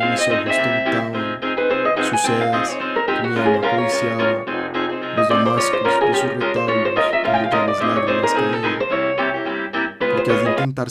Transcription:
Already playing: steel-string acoustic guitar C4, violin F5
0.01 upright bass F2, steel-string acoustic guitar F3 C4 D#4 G#4
0.18 steel-string acoustic guitar C4, violin D#5
0.29 steel-string acoustic guitar F3 C4 D#4 G#4, violin D#5
0.46 steel-string acoustic guitar C4 D#4 G#4, violin E5
0.57 upright bass C2, steel-string acoustic guitar C3 G3 A#3 E4 G4
0.85 steel-string acoustic guitar C3 G3 A#3 E4 G4
1.13 upright bass F1, steel-string acoustic guitar F3 C4 D#4 G#4
1.42 steel-string acoustic guitar F3 C4 D#4 G#4
1.57 steel-string acoustic guitar C4 D#4 G#4 B4
1.69 upright bass C2, steel-string acoustic guitar F3 C4 D#4 G#4 C5
1.85 steel-string acoustic guitar D#5
1.96 steel-string acoustic guitar F3 C4 D#4 G#4 F#5
2.13 steel-string acoustic guitar G#5
2.24 upright bass F1, steel-string acoustic guitar F3 C4 D#4 G#4 G5
2.41 steel-string acoustic guitar F5
2.52 steel-string acoustic guitar F3 C4 D#4 G#4 D#5
2.69 steel-string acoustic guitar C4 D#4 G#4 C#5
2.80 upright bass G1, steel-string acoustic guitar F3 C4 D#4 G#4 C5
2.96 steel-string acoustic guitar A#4
3.08 upright bass G#1, steel-string acoustic guitar F3 C4 D#4 G4 G#4
3.24 steel-string acoustic guitar F#4
3.35 upright bass A#1, steel-string acoustic guitar F3 G#3 C#4 F4 A#4
3.46 steel-string acoustic guitar G#4
3.54 steel-string acoustic guitar C5
3.62 upright bass A#1, steel-string acoustic guitar F3 G#3 C#4 F4 A#4 F5
3.78 steel-string acoustic guitar C#4 F4 A#4 C#5
3.91 upright bass G#1, steel-string acoustic guitar F3 G#3 C#4 F4 A#4
4.19 upright bass G1, steel-string acoustic guitar F3 G#3 C#4 F4 A#4
4.47 upright bass F1, steel-string acoustic guitar F3 C4 D#4 G#4
4.74 steel-string acoustic guitar F3 C4 D#4 G#4
4.89 steel-string acoustic guitar C4 D#4 G#4
5.01 upright bass C2, steel-string acoustic guitar F3 C4 D#4 G#4
5.17 steel-string acoustic guitar D#5
5.29 steel-string acoustic guitar F3 C4 D#4 G#4 D5
5.46 steel-string acoustic guitar C5
5.57 upright bass A#1, steel-string acoustic guitar F3 G#3 C#4 F4 A#4 C#5
5.73 steel-string acoustic guitar C5
5.84 steel-string acoustic guitar F3 G#3 C#4 F4 A#4
6.01 steel-string acoustic guitar C#4 F4 G#4 A#4
6.12 upright bass F1, steel-string acoustic guitar F3 G#3 C#4 F4 G4 A#4
6.40 steel-string acoustic guitar F3 G#3 C#4 F4 A#4
6.56 steel-string acoustic guitar C5
6.67 upright bass A#1, steel-string acoustic guitar F3 G#3 C#4 F4 A#4 C#5
6.85 steel-string acoustic guitar C5
6.96 steel-string acoustic guitar F3 G#3 C#4 F4 A#4 D#5
7.11 steel-string acoustic guitar C#4 F4 A#4 E5
7.22 upright bass F1, steel-string acoustic guitar F3 G#3 C#4 F4 A#4 F5
7.34 steel-string acoustic guitar G5
7.44 steel-string acoustic guitar F5
7.51 steel-string acoustic guitar F3 G#3 C#4 F4 A#4 D#5
7.68 steel-string acoustic guitar D5
7.78 upright bass F1, steel-string acoustic guitar F3 C4 D#4 G#4 D#5
7.96 steel-string acoustic guitar C#5
8.07 steel-string acoustic guitar F3 C4 D#4 G#4 C5
8.22 steel-string acoustic guitar C4 D#4 G#4 A#4
8.34 upright bass C2, steel-string acoustic guitar F3 C4 D#4 G#4
8.52 steel-string acoustic guitar A4
8.63 steel-string acoustic guitar F3 C4 D#4 G#4 A#4
8.80 steel-string acoustic guitar C5
8.90 upright bass C2, steel-string acoustic guitar C3 G3 A#3 E4 G4 C#5
9.18 steel-string acoustic guitar C3 G3 A#3 E4 G4
9.34 steel-string acoustic guitar A#3 E4 G4
9.45 upright bass G2, steel-string acoustic guitar C3 G3 A#3 E4 G4
9.73 steel-string acoustic guitar C3 G3 A#3 E4 G4
10.00 upright bass C#2, steel-string acoustic guitar C#3 G#3 B3 F4 G#4 B4
10.17 steel-string acoustic guitar C5
10.29 steel-string acoustic guitar C#3 G#3 B3 F4 G#4 C#5
10.45 steel-string acoustic guitar B3 F4 G#4 D#5
10.56 upright bass G#1, steel-string acoustic guitar C#3 G#3 B3 F4 G#4 F5

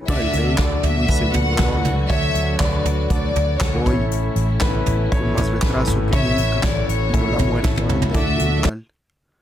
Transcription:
0.08 fingered electric bass D2, string section D3 F#3 A3 F#4, grand piano D3 D4 F#4 A4 D5, violin section E5, kick, crash
0.33 fingered electric bass D2, closed hi-hat
0.58 fingered electric bass D2, grand piano D4 F#4 A4 D5, violin section D5, kick, snare, clap, closed hi-hat
0.83 fingered electric bass D2, violin section E5, closed hi-hat, floor tom
1.08 fingered electric bass D2, grand piano D4 F#4 A4 B4, kick, closed hi-hat
1.33 fingered electric bass D2, violin section F#5, closed hi-hat, floor tom
1.58 fingered electric bass D2, grand piano D4 F#4 A4 B4, kick, snare, clap, closed hi-hat
1.84 fingered electric bass C#2, closed hi-hat, floor tom
2.09 fingered electric bass D2, grand piano D3 D4 F#4 A4 C#5, violin section E5, kick, closed hi-hat
2.34 fingered electric bass D2, closed hi-hat
2.59 fingered electric bass D2, grand piano D4 F#4 A4 B4, violin section D5, kick, snare, clap, closed hi-hat
2.85 fingered electric bass D2, closed hi-hat, floor tom
3.10 fingered electric bass D2, grand piano D4 F#4 A4 D5, violin section D5, kick, closed hi-hat
3.35 fingered electric bass D2, closed hi-hat, floor tom
3.60 fingered electric bass D2, grand piano D4 F#4 A4 D5, violin section C#5, kick, snare, clap, closed hi-hat
3.85 fingered electric bass A1, grand piano A2 C#4 E4 A4 C#5, string section C#3 E3 E4, kick, closed hi-hat, floor tom
4.11 closed hi-hat
4.35 fingered electric bass A1, closed hi-hat
4.60 fingered electric bass A1, grand piano B3 E4 A4 B4, kick, snare, clap, closed hi-hat
4.67 grand piano C#4
4.86 fingered electric bass A1, closed hi-hat, floor tom
5.12 fingered electric bass A1, grand piano C#4 E4 A4 C#5, kick, closed hi-hat
5.37 fingered electric bass A1, closed hi-hat, floor tom
5.62 fingered electric bass A1, grand piano C#4 E4 A4 B4, kick, snare, clap, closed hi-hat
5.87 fingered electric bass G#1, grand piano A2, string section F#4, closed hi-hat, floor tom
6.13 fingered electric bass A1, grand piano C#4 E4 A4 C#5, violin section E5, kick, closed hi-hat
6.37 fingered electric bass A1, closed hi-hat
6.63 fingered electric bass A1, grand piano C#4 E4 A4 C#5, violin section D5, kick, snare, clap, closed hi-hat
6.88 fingered electric bass A1, violin section C#5, closed hi-hat
7.13 fingered electric bass A1, grand piano C#4 E4 A4 E5, kick, closed hi-hat
7.38 fingered electric bass A1, closed hi-hat, floor tom
7.64 fingered electric bass A1, grand piano C#4 E4 A4 E5, kick, snare, clap
7.77 high tom
7.89 fingered electric bass C#2, mid tom
8.02 floor tom
8.14 fingered electric bass D2, string section D3 F#3 A3, grand piano D3 D4 F#4 A4 D5, violin section E5, kick, closed hi-hat
8.39 fingered electric bass D2, closed hi-hat
8.64 fingered electric bass D2, grand piano D4 F#4 A4 E5, violin section D5, kick, snare, clap, closed hi-hat

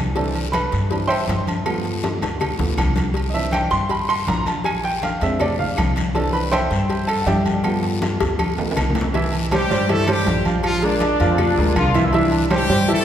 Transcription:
Already playing: upright bass C2
0.15 upright piano E3 C4 D4 A4 A5, cowbell, high conga, low agogo, long guiro
0.35 high conga, low agogo
0.52 upright piano B4 B5, cowbell, high conga, low timbale, low agogo, short guiro, claves
0.72 upright bass G2, cowbell, high conga, short guiro
0.90 upright piano E3 C4 D4, cowbell, high conga, low agogo, long guiro
1.07 upright piano C5 E5 G5 C6, high conga, low agogo, claves
1.28 upright bass G2, cowbell, high conga, low timbale, low agogo, short guiro
1.47 high conga, low agogo, short guiro
1.65 upright piano F3 A3 B3, cowbell, low agogo, long guiro, claves
1.85 cowbell, high conga
2.03 cowbell, high bongo, high conga, low timbale, low agogo, short guiro
2.21 upright bass D2, cowbell, low bongo, high conga, low agogo, short guiro
2.40 cowbell, high bongo, high conga, low conga, low agogo, long guiro, claves
2.58 upright bass D2, upright piano F3 A3 B3, low bongo, high conga, low conga
2.78 upright bass C2, cowbell, high conga, low timbale, low agogo, short guiro, claves
2.96 cowbell, low bongo, high conga, low agogo, short guiro
3.14 cowbell, high conga, low agogo, long guiro
3.30 upright piano D#5
3.34 upright piano E3 C4 D4 E5, high conga, low agogo
3.51 upright piano G5, cowbell, high conga, low timbale, low agogo, short guiro, claves
3.71 upright bass G2, upright piano C6, cowbell, high conga, short guiro
3.89 upright piano B5, cowbell, high conga, low agogo, long guiro
4.09 upright piano C6, high conga, low agogo, claves
4.27 upright bass A#1, upright piano A#5, cowbell, high conga, low timbale, low agogo, short guiro
4.46 upright piano A5, high conga, low agogo, short guiro
4.64 upright piano G#5, cowbell, high conga, low agogo, long guiro, claves
4.84 upright piano G5, cowbell, high conga
5.02 upright piano F5, cowbell, high conga, low timbale, low agogo, short guiro
5.21 upright bass F2, upright piano G#3 C4 D4 E5, cowbell, high conga, low agogo, short guiro
5.40 upright piano D5, cowbell, high conga, low conga, low agogo, long guiro, claves
5.59 upright piano F5, high conga, low conga
5.77 upright bass C2, cowbell, high conga, low timbale, low agogo, short guiro, claves
5.96 cowbell, high conga, low agogo, short guiro
6.14 upright piano E3 C4 D4 A4 A5, cowbell, high conga, low agogo, long guiro
6.33 upright piano B4 B5, high conga, low agogo
6.52 upright piano C5 E5 G5 C6, cowbell, high conga, low timbale, low agogo, short guiro, claves
6.71 upright bass G2, cowbell, high conga, short guiro
6.90 cowbell, high conga, low agogo, long guiro
7.07 upright piano A4 A5, high conga, low agogo, claves
7.22 upright piano F#5
7.26 upright bass G2, upright piano G4 D5 E5 G5, cowbell, high conga, low timbale, low agogo, short guiro
7.46 high conga, low agogo, short guiro
7.63 upright piano F3 A3 B3, cowbell, high conga, low agogo, long guiro, claves
7.83 cowbell, high conga
8.02 cowbell, high bongo, high conga, low timbale, low agogo, short guiro
8.20 upright bass D2, cowbell, high bongo, high conga, low agogo, short guiro
8.39 cowbell, high conga, low agogo, long guiro, claves
8.58 upright bass D2, upright piano F3 A3 B3, high timbale
8.71 high timbale
8.77 upright bass C2, cowbell, low bongo, low conga, low agogo, short guiro, claves
8.90 low conga
8.95 cowbell, low bongo, low timbale, low agogo, short guiro
9.01 low conga
9.14 upright piano E3 E4 E5, cowbell, high conga, low agogo, long guiro
9.33 high conga, low agogo
9.51 upright piano G3 G4 C5, horn section G3 G4, cowbell, high conga, low timbale, low agogo, short guiro, claves
9.71 upright bass G2, upright piano G3 G4 C5, cowbell, high conga, short guiro
9.89 upright piano E3 E4 E5, horn section A3 A4, cowbell, high conga, low agogo, long guiro
10.08 upright piano G3 G4 C5, horn section G3 G4, high conga, low agogo, claves
10.26 upright bass A#1, cowbell, high conga, low timbale, low agogo, short guiro
10.45 upright piano F3 F4 F5, high conga, low agogo, short guiro
10.63 horn section F3 F4, cowbell, high conga, low agogo, long guiro, claves
10.82 upright piano G#3 G#4 A#4, horn section D4 D5, cowbell, high conga
11.00 cowbell, high conga, low timbale, low agogo, short guiro
11.20 upright bass F2, upright piano F3 F4 F5, trombone section A#3, cowbell, high conga, low agogo, short guiro
11.30 trombone section C4
11.38 trombone section D4, cowbell, high conga, low conga, low agogo, long guiro, claves
11.57 upright bass D2, upright piano G#3 G#4 A#4, high conga, low conga
11.67 trombone section F4
11.76 upright bass C2, trombone section F4, cowbell, high conga, low timbale, low agogo, short guiro, claves
11.94 upright piano E3 E4 E5, cowbell, high conga, low agogo, short guiro
12.05 trombone section E4
12.13 upright piano E3 E4 E5, trombone section D4, cowbell, high conga, low agogo, long guiro
12.32 high conga, low agogo
12.50 upright piano G3 G4 C5, horn section G3 G4, cowbell, high conga, low timbale, low agogo, short guiro, claves
12.69 upright bass G2, upright piano G3 G4 C5, cowbell, high conga, short guiro
12.88 upright piano E3 E4 E5, horn section A3 A4, cowbell, high conga, low agogo, long guiro

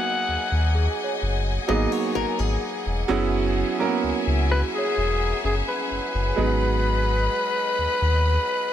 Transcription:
Already playing: grand piano F#3 A#3 B3 D#4 G#4, string section G#4 D#5 F#5 G#5, alto saxophone F#5
0.28 sub bass D#2
0.51 sub bass D#2
0.75 synth bell G#4
1.04 synth bell C#5
1.22 sub bass F#1
1.68 sub bass G#1, grand piano F#3 A#3 B3 D#4 G#4, steel-string acoustic guitar D#5
1.92 steel-string acoustic guitar C#5
2.15 sub bass G#1, steel-string acoustic guitar A#4
2.39 sub bass G#1, steel-string acoustic guitar G#4
2.86 sub bass E1
3.08 sub bass F#1, grand piano F#3 B3 C#4 E4 G#4, string section G#4 E5 G#5
3.78 grand piano F#3 A#3 C#4 E4 A#4
3.85 grand piano B3
4.03 sub bass C#2
4.27 sub bass C#2
4.50 synth bell F#4, alto saxophone B4
4.75 alto saxophone G#4, synth bell C#5
4.97 sub bass E1
5.44 sub bass F#1, synth bell C#4, alto saxophone G#4
5.69 alto saxophone B4
5.91 sub bass F#1
6.14 sub bass F#1
6.36 sub bass G#1, grand piano F#3 G#3 B3 D#4 G#4, string section D#5 B5
7.78 sub bass D#2
8.01 sub bass D#2

